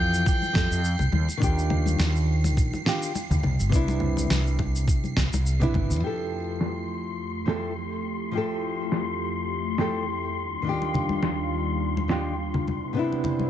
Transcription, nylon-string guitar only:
0.00 0.52 E3 medium
0.00 0.51 F3 medium
0.00 0.53 G4 medium
0.00 0.53 A4 loud
0.53 0.78 F3 medium
0.53 0.79 E4 medium
0.53 0.80 G4 medium
0.53 0.80 A4 medium
1.37 2.81 D#3 medium
1.37 2.82 D4 medium
1.42 2.83 F4 medium
1.42 2.84 G4 medium
2.85 3.10 D#3 medium
2.85 3.10 D4 medium
2.85 3.11 F4 medium
2.85 3.12 G4 medium
3.69 5.12 C3 medium
3.69 5.13 B3 medium
3.74 5.14 D4 medium
3.74 5.15 E4 medium
5.60 5.99 C3 medium
5.60 6.00 B3 medium
5.60 6.01 D4 medium
5.60 6.00 E4 loud
6.00 7.43 F3 medium
6.00 7.44 E4 medium
6.04 7.45 G4 medium
6.04 7.46 A4 medium
7.46 7.71 F3 medium
7.46 7.71 E4 medium
7.46 7.72 G4 medium
7.46 7.73 A4 medium
8.32 9.74 F3 medium
8.32 9.75 E4 medium
8.32 9.76 G4 medium
8.37 9.77 A4 medium
9.78 10.02 F3 medium
9.78 10.03 E4 medium
9.78 10.03 G4 medium
9.78 10.04 A4 medium
10.62 12.05 D#3 medium
10.62 12.06 D4 medium
10.67 12.07 F4 medium
10.67 12.08 G4 medium
12.08 12.33 D#3 medium
12.08 12.34 D4 medium
12.08 12.34 F4 medium
12.08 12.34 G4 medium
12.93 13.50 C3 medium
12.93 13.50 B3 medium
12.93 13.50 D4 medium
12.99 13.50 E4 medium

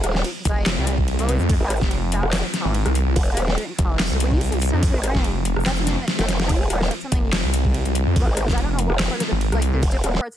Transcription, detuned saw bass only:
0.45 0.76 F1 medium
0.77 1.17 C2 loud
1.19 1.38 C2 loud
1.40 1.59 F2 loud
1.81 2.21 F1 loud
2.65 2.84 G#1 loud
2.86 3.05 C2 loud
3.06 3.15 C2 loud
3.79 4.09 F1 loud
4.11 4.50 C2 loud
4.52 4.71 C2 loud
4.73 4.92 F2 loud
5.15 5.55 F1 loud
5.56 5.96 F1 medium
7.12 7.42 F1 loud
7.44 7.84 C2 medium
7.86 8.05 C2 loud
8.06 8.25 F2 loud
8.48 8.88 F1 loud
9.31 9.51 G#1 loud
9.52 9.71 C2 loud
9.73 9.81 C2 loud

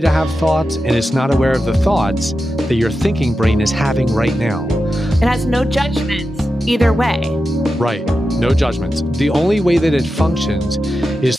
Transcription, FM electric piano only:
0.04 1.27 A#3 medium
0.04 1.27 C#4 medium
0.04 1.27 D#4 medium
0.04 1.28 G4 medium
0.04 1.28 C#5 loud
1.31 3.38 A#3 medium
1.31 3.38 C#4 medium
1.31 3.39 D#4 medium
1.31 3.39 G4 medium
1.31 3.39 C#5 medium
3.42 4.65 G#3 medium
3.42 4.65 C#4 medium
3.42 4.65 D#4 medium
3.42 4.66 F4 medium
3.42 4.66 C5 loud
4.69 6.76 G#3 medium
4.69 6.76 C#4 medium
4.69 6.76 D#4 medium
4.69 6.77 F4 medium
4.69 6.77 C5 medium
6.80 8.02 A#3 loud
6.80 8.03 C#4 medium
6.80 8.03 D#4 medium
6.80 8.04 G4 medium
6.80 8.04 C#5 loud
8.06 10.14 A#3 medium
8.06 10.14 C#4 medium
8.06 10.14 D#4 medium
8.06 10.15 G4 medium
8.06 10.15 C#5 medium
10.18 11.36 G#3 medium
10.18 11.36 C#4 medium
10.18 11.36 D#4 medium
10.18 11.36 F4 medium
10.18 11.36 C5 loud

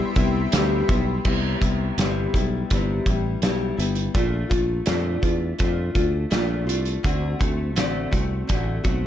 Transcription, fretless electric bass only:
0.16 0.45 C2 medium
0.53 0.82 D2 medium
0.89 1.18 B1 medium
1.25 1.54 C2 medium
1.61 1.90 C2 medium
1.98 2.26 G1 medium
2.34 2.63 B1 medium
2.71 2.99 G1 medium
3.06 3.35 A1 medium
3.42 3.71 B1 medium
3.78 4.07 G1 medium
4.15 4.44 A#1 medium
4.51 4.80 A#1 medium
4.88 5.16 F2 medium
5.23 5.52 E2 medium
5.60 5.89 F2 medium
5.95 6.24 D2 medium
6.32 6.67 A#1 medium
6.67 6.97 C2 medium
7.04 7.33 D2 loud
7.41 7.76 D2 medium
7.76 8.05 A1 medium
8.13 8.42 C2 medium
8.50 8.78 A1 medium
8.85 9.06 B1 medium

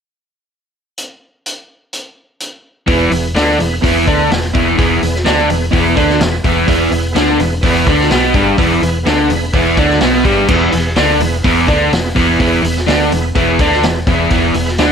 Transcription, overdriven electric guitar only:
2.87 3.10 E2 medium
2.87 3.11 E3 loud
3.12 3.30 E2 medium
3.35 3.58 D3 medium
3.35 3.59 D4 loud
3.59 3.78 E2 medium
3.82 4.06 E2 medium
3.82 4.06 E3 loud
4.07 4.30 D3 medium
4.07 4.30 D4 medium
4.31 4.50 E2 medium
4.54 4.75 E2 medium
4.54 4.77 E3 loud
4.77 5.00 E2 medium
4.77 5.01 E3 loud
5.02 5.21 E2 medium
5.25 5.48 D3 medium
5.25 5.49 D4 loud
5.50 5.68 E2 medium
5.71 5.95 E2 medium
5.71 5.96 E3 loud
5.96 6.19 D3 medium
5.96 6.20 D4 medium
6.20 6.39 E2 medium
6.45 6.66 E2 medium
6.45 6.67 E3 loud
6.68 6.91 E2 loud
6.68 6.91 E3 loud
6.92 7.11 E2 medium
7.15 7.38 D3 medium
7.15 7.39 D4 loud
7.40 7.59 E2 medium
7.64 7.87 E2 loud
7.64 7.87 E3 loud
7.87 8.10 D3 medium
7.87 8.11 D4 loud
8.11 8.34 B2 medium
8.11 8.34 B3 loud
8.35 8.58 G2 medium
8.35 8.58 G3 loud
8.58 8.81 E2 loud
8.58 8.82 E3 loud
8.83 9.02 E2 medium
9.06 9.29 D3 medium
9.06 9.30 D4 medium
9.31 9.49 E2 medium
9.55 9.77 E2 medium
9.55 9.78 E3 loud
9.78 10.01 D3 loud
9.78 10.01 D4 medium
10.01 10.24 B2 loud
10.01 10.25 B3 loud
10.24 10.48 G2 medium
10.24 10.48 G3 loud
10.48 10.72 E2 loud
10.48 10.72 E3 loud
10.73 10.92 E2 medium
10.96 11.20 D3 medium
10.96 11.20 D4 medium
11.22 11.40 E2 medium
11.45 11.68 E2 medium
11.45 11.68 E3 loud
11.67 11.91 D3 medium
11.67 11.91 D4 loud
11.92 12.11 E2 medium
12.15 12.39 E2 medium
12.15 12.39 E3 loud
12.40 12.62 E2 loud
12.40 12.63 E3 loud
12.63 12.82 E2 medium
12.87 13.10 D3 medium
12.87 13.10 D4 medium
13.13 13.31 E2 medium
13.35 13.58 E2 loud
13.35 13.58 E3 loud
13.60 13.82 D3 medium
13.60 13.83 D4 loud
13.84 14.02 E2 medium
14.07 14.29 E2 medium
14.07 14.30 E3 medium
14.30 14.53 E2 medium
14.30 14.54 E3 loud
14.56 14.74 E2 medium
14.79 14.92 D3 medium
14.79 14.92 D4 loud

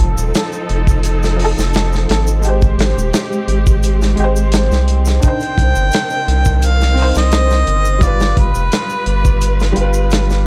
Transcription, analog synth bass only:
0.00 0.15 F1 loud
0.18 0.32 D#1 medium
0.70 1.54 F1 loud
1.58 2.06 F1 loud
2.09 2.76 G#1 medium
2.78 2.94 G#1 loud
2.97 3.12 D#1 medium
3.48 4.15 G#1 loud
4.18 4.71 G#1 loud
4.71 5.20 C2 medium
5.58 5.74 C2 loud
5.76 5.91 G1 medium
6.28 7.12 C2 loud
7.16 7.64 C2 loud
7.67 8.34 G1 medium
8.37 8.53 G1 loud
8.56 8.70 F1 medium
9.06 9.73 G1 loud
9.77 10.46 G1 loud

